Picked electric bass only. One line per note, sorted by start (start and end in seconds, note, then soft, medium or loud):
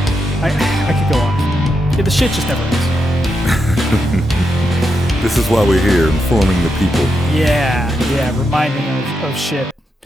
0.07 0.58 G1 loud
0.61 0.86 G1 medium
0.88 1.13 G1 loud
1.14 1.38 G1 medium
1.39 1.64 E2 loud
1.65 1.91 G1 medium
1.92 2.17 G1 medium
2.19 2.68 D1 loud
2.71 3.21 F1 loud
3.25 3.49 A1 loud
3.51 3.76 D1 medium
3.77 4.02 D1 medium
4.03 4.28 D1 medium
4.31 5.06 F1 medium
5.09 5.34 D1 loud
5.37 5.61 G1 medium
5.62 6.38 C2 medium
6.41 6.91 D1 loud
6.95 7.44 F1 loud
7.48 7.72 A1 medium
7.74 7.99 D1 medium
7.99 8.24 D1 medium
8.26 8.51 D1 medium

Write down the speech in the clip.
I, I could go on the shit just never ends This is why we're here, informing the people. Yeah, yeah, reminding him of, of shit,